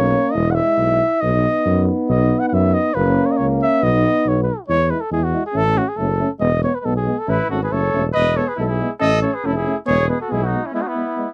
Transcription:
Already playing: B1 A#3 C#4 C#5
0.32 E1 E4 D#5
0.36 G#3
0.51 E5 F#5
0.77 B1
1.21 B1 B3 D#4 D#5
1.66 F#2
2.09 B1 D#5
2.39 F#5
2.48 F#5
2.52 F#2 E5
2.74 D#5
2.94 F#1 A#3 C#4 B4
3.26 C#5
3.32 D#5
3.37 C#2 C#5
3.63 E5
3.81 B1 B3 D#4 D#5
4.25 B1 C#5
4.43 B4
4.68 E2 G#3 E4 C#5
4.89 G#3 E4 B4
5.01 A4
5.11 E2 G#3 E4 G#4
5.24 F#4
5.33 G#3 E4
5.46 G#4
5.53 A1 A3 C#4 A4
5.76 A3 C#4 F#4
5.89 G#4
5.96 F#1 A3 C#4 A4
6.19 A3 C#4
6.40 E1 G#3 B3 D#5
6.62 G#3 B3 C#5
6.75 B4
6.80 G#3 B4
6.85 B1 B3 A4
6.97 G#4
7.07 G#3 B3
7.19 A4
7.28 A1 A3 C#4 E4 B4
7.48 G#1 A3 C#4 F#4 A4
7.63 G#4 B4
7.70 F#1 A3 C#4 A4 C#5
7.93 E1 A3 C#4
8.13 E1 G#3 B4 D#5
8.17 B3
8.36 G#3 B3 A4 C#5
8.46 G#4 B4
8.56 B1 G#3 B3 E4 A4
8.66 E4
8.70 G#4
8.79 G#3 B3
9.00 A1 A3 C#4 A4 D#5
9.22 A3 C#4 A4 C#5
9.33 G#4 B4
9.44 F1 A3 C#4 E4 A4
9.56 E4 G#4
9.65 A3 C#4
9.86 E1 G#3 B3 G#4 C#5
10.08 G#3 B3 G#4 B4
10.21 F#4 A4
10.29 B1 G#3 B3 E4 G#4
10.44 D#4 F#4
10.50 G#3 B3
10.64 C#4 E4
10.72 G#3 B3 E4
10.81 D#4 F#4
10.87 B3 E4
10.95 G#3 B3
11.15 G#3 B3

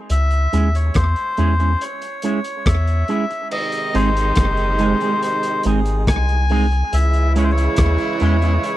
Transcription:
0.10 C#2 E5, closed hi-hat
0.30 closed hi-hat
0.53 D#2 G#3 C#4 E4 G#4, closed hi-hat
0.75 C#5, closed hi-hat
0.94 E2 C5, kick, cross-stick, closed hi-hat
1.16 closed hi-hat
1.37 E2 G#3 C#4 E4 G#4, closed hi-hat
1.59 G#3 C#4 E4 G#4, closed hi-hat
1.81 C#5, closed hi-hat
2.02 closed hi-hat
2.22 G#3 C#4 E4 G#4, closed hi-hat
2.44 closed hi-hat
2.66 E2 E5, kick, cross-stick, closed hi-hat
2.87 closed hi-hat
3.08 G#3 C#4 E4 G#4, closed hi-hat
3.30 muted clean electric guitar stroke, closed hi-hat
3.51 C3 D#3 G#3 D#4 D#5, crash
3.72 closed hi-hat
3.94 G#1 G#3 C4 D#4 G#4 C5, closed hi-hat
4.17 closed hi-hat
4.35 F#1, kick, cross-stick, closed hi-hat
4.57 closed hi-hat
4.79 G#3 C4 D#4 G#4, closed hi-hat
5.01 G#3 C4 D#4 G#4, closed hi-hat
5.22 C5, closed hi-hat
5.43 closed hi-hat
5.63 G#1 G#3 C4 D#4 G#4, closed hi-hat
5.85 closed hi-hat
6.07 C2 G#5, kick, cross-stick, closed hi-hat
6.29 closed hi-hat
6.49 G#3 C4 D#4 G#4, open hi-hat
6.72 muted clean electric guitar stroke, closed hi-hat
6.92 C#2 C#3 E3 G#3 E4 E5, closed hi-hat
7.13 closed hi-hat
7.36 G#3 C#4 E4 G#4 C#5, closed hi-hat
7.44 C5
7.52 C#5
7.57 closed hi-hat
7.76 D#2, kick, cross-stick, closed hi-hat
7.98 closed hi-hat
8.20 E2 G#3 C#4 E4 G#4, closed hi-hat
8.42 G#3 C#4 E4 G#4, closed hi-hat
8.63 C#5, closed hi-hat

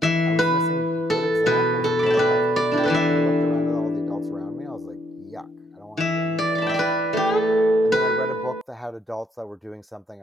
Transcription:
0.02 E3 E5
0.39 B4
1.10 A4
1.46 B2 B4
1.84 A4
1.99 B5 D6
2.06 A5
2.10 E5 G5
2.17 B4 D5
2.56 D5
2.72 D4 E4
2.78 G4
2.84 A4 B4
2.88 E3 D5
2.94 E5
5.97 E3 E5
6.39 D5
6.55 B5 D6
6.62 A5
6.67 E5 G5
6.74 D5
6.79 B4
7.13 A3 G4
7.38 A4
7.92 B4

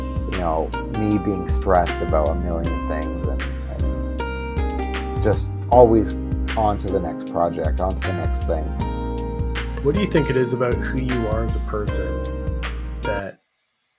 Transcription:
Already playing: C2 C3 D#3 G3 A#3 C4 D4 D#4 A#4 C5
0.16 A#1, kick
0.33 clap, closed hi-hat
0.71 C3 C4 D4 D#4 A#4, closed hi-hat
0.94 G4
1.11 closed hi-hat
1.49 C2, kick, closed hi-hat
1.62 closed hi-hat
1.75 closed hi-hat
1.87 F4, clap, closed hi-hat
2.09 C2, kick
2.26 C2, closed hi-hat
2.63 C2 C3 C4 D4 D#4 C5, kick, closed hi-hat
3.02 closed hi-hat
3.24 C2, kick
3.41 clap, closed hi-hat
3.79 C2 C3 C4 D4 D#4 C5, kick, closed hi-hat
4.19 A#4, closed hi-hat
4.56 C2 C3 C4 D4 D#4 G#4 A#4, kick, closed hi-hat
4.70 closed hi-hat
4.79 G4, closed hi-hat
4.95 clap, closed hi-hat
5.16 G2, kick
5.33 kick, closed hi-hat
5.72 C2 C3 G#3 C4 D#4 G4 G#4 A#4 G5, kick, closed hi-hat
6.10 closed hi-hat
6.32 C2, kick
6.49 clap, closed hi-hat
6.86 C3 C4 D#4 G4 G#4 C5, closed hi-hat
7.27 closed hi-hat
7.65 C2, kick, closed hi-hat
7.78 closed hi-hat
7.90 closed hi-hat
8.03 G2 F4, clap, closed hi-hat
8.24 C2, kick
8.41 C2, closed hi-hat
8.79 A#1 A#2 G#3 A#3 C4 D#4 A#4, kick, closed hi-hat
9.18 closed hi-hat
9.39 A#1, kick
9.56 clap, closed hi-hat
9.77 cross-stick
9.94 A#1 A#2 G#3 C4 D#4 A#4 C5, kick, closed hi-hat
10.05 closed hi-hat
10.15 A#4, closed hi-hat
10.24 closed hi-hat
10.34 closed hi-hat
10.71 A#1 A#2 G#3 C4 D#4 A#4, kick, closed hi-hat
10.85 closed hi-hat
10.98 closed hi-hat
11.10 F4, clap, closed hi-hat
11.32 A#1, kick
11.49 kick, open hi-hat
11.87 C2 C3 G3 C4 D4 D#4 A#4 C5, kick, closed hi-hat
12.25 closed hi-hat
12.47 A#1, kick
12.64 clap, closed hi-hat
13.03 C3 C4 D4 D#4 A#4 C5, closed hi-hat

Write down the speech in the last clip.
you know, me being stressed about a million things and and just always on to the next project, on to the next thing. What do you think it is about who you are as a person that